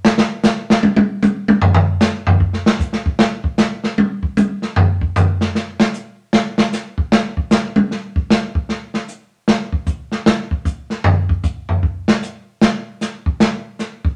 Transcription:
0.05 snare
0.18 snare
0.43 snare, hi-hat pedal
0.70 snare
0.83 high tom
0.96 high tom
1.22 hi-hat pedal, high tom
1.48 high tom
1.62 floor tom
1.74 floor tom
2.01 snare, hi-hat pedal
2.27 floor tom
2.40 kick
2.53 snare
2.66 snare
2.80 kick, hi-hat pedal
2.93 snare
3.06 kick
3.19 snare
3.44 kick
3.58 snare, hi-hat pedal
3.84 snare
3.98 high tom
4.23 kick
4.37 hi-hat pedal, high tom
4.62 snare
4.76 floor tom
5.01 kick
5.16 floor tom, hi-hat pedal
5.41 snare
5.55 snare
5.80 snare
5.94 hi-hat pedal
6.33 snare
6.58 snare
6.73 snare, hi-hat pedal
6.98 kick
7.12 snare
7.37 kick
7.51 snare, hi-hat pedal
7.76 high tom
7.91 snare
8.16 kick
8.30 snare, hi-hat pedal
8.55 kick
8.69 snare
8.94 snare
9.08 hi-hat pedal
9.48 snare
9.73 kick
9.86 kick, hi-hat pedal
10.12 snare
10.26 snare
10.51 kick
10.65 kick, hi-hat pedal
10.90 snare
11.04 floor tom
11.29 kick
11.43 kick, hi-hat pedal
11.69 floor tom
11.83 kick
12.08 snare
12.23 hi-hat pedal
12.62 snare
13.01 snare, hi-hat pedal
13.26 kick
13.40 snare
13.79 snare, hi-hat pedal
14.05 kick

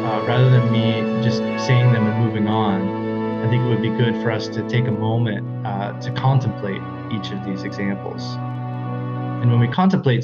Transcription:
Already playing: A1 A2 A3 B3 E4 C#5
0.01 E4 A4 C#6
0.25 B3
0.50 E3
0.74 A3 F#4 A5
0.99 E3
1.24 B3
1.48 A4 C#5
1.73 B3
1.85 B4 D5
1.98 E3
2.23 A1 A2 E4 A4 C#5
2.48 A3
2.74 B3
2.99 A4
3.25 B3
3.50 E3
3.76 A3
4.01 E3
4.26 B3
4.52 A4
4.76 B3
5.01 E3
5.07 B2
5.12 F#3
5.17 B3
5.21 D4 C#5
5.25 B1 B2 F#4
5.99 F#3 B3 D4
6.70 F#2
7.43 F#3 B3 D4
8.14 B1 B2 D4 F#4 C#5
8.85 F#3 B3 D4
9.56 F#2

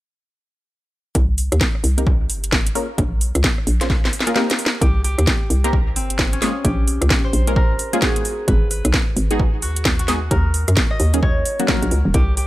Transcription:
1.15 C2, kick, closed hi-hat
1.38 open hi-hat
1.52 D#2, cross-stick, closed hi-hat
1.61 kick, snare
1.75 cross-stick
1.84 C2, open hi-hat
1.98 A#3 C4 D#4 G4 A#4, closed hi-hat
2.07 kick
2.30 G1, open hi-hat
2.44 closed hi-hat
2.52 kick, cross-stick, snare
2.67 closed hi-hat
2.75 A#3 C#4 F4 G#4 A#4, open hi-hat
2.98 A#1, kick, closed hi-hat
3.21 open hi-hat
3.35 C#2, cross-stick, closed hi-hat
3.44 kick, snare
3.58 cross-stick
3.67 A#1, open hi-hat
3.81 A#3 C#4 F4 G#4 C5, snare, closed hi-hat
3.90 kick, snare
4.05 snare
4.13 open hi-hat
4.21 snare
4.27 A#3 C#4 F4 G#4 A#4, closed hi-hat
4.36 A#3 C4 D#4 G4 A#4, snare
4.50 snare, closed hi-hat
4.59 open hi-hat
4.66 snare
4.81 C2 G4, kick, closed hi-hat
5.04 G4, open hi-hat
5.18 D#2, cross-stick, closed hi-hat
5.27 kick, snare
5.50 C2, open hi-hat
5.64 A#3 C4 D#4 G4 A#4, closed hi-hat
5.73 kick
5.96 G1 C4, open hi-hat
6.10 closed hi-hat
6.19 kick, cross-stick, snare
6.33 C#4, closed hi-hat
6.42 G#3 A#3 C#4 F4 G#4, snare, open hi-hat
6.65 A#1 G4, kick, closed hi-hat
6.88 open hi-hat
7.01 C#2, cross-stick, closed hi-hat
7.10 kick, snare
7.24 C5
7.33 A#1, open hi-hat
7.47 G#3 A#3 C#4 F4 A#4, closed hi-hat
7.56 A#4, kick
7.79 open hi-hat
7.93 G#3 A#3 C#4 F4 G#4, closed hi-hat
8.02 G#3 B3 D#4 F#4 G#4, kick, cross-stick, snare
8.16 closed hi-hat
8.25 open hi-hat
8.48 G#1 B4, kick, closed hi-hat
8.71 B4, open hi-hat
8.85 B1, cross-stick, closed hi-hat
8.94 kick, snare
9.17 G#1, open hi-hat
9.31 G#3 B3 D#4 F#4 G#4, closed hi-hat
9.39 kick
9.62 D#2 F#4, open hi-hat
9.76 closed hi-hat
9.85 kick, cross-stick, snare
9.99 F#4, closed hi-hat
10.08 G#3 B3 D#4 F#4 G#4, snare, open hi-hat
10.31 D#2 A#4, kick, closed hi-hat
10.54 open hi-hat
10.68 F#2, cross-stick, closed hi-hat
10.77 kick, snare
10.91 D#5, cross-stick
11.00 D#2, open hi-hat
11.14 F#3 A#3 C#4 D#4 G#4, closed hi-hat
11.23 C#5, kick
11.46 open hi-hat
11.60 F#3 A#3 C#4 D#4 F#4, closed hi-hat
11.68 F#3 A#3 C#4 D#4 F#4 A#4, kick, cross-stick, snare
11.82 A#1, closed hi-hat
11.91 C#2, open hi-hat
12.05 D#1
12.14 C2 G4, kick, closed hi-hat
12.37 G4, open hi-hat

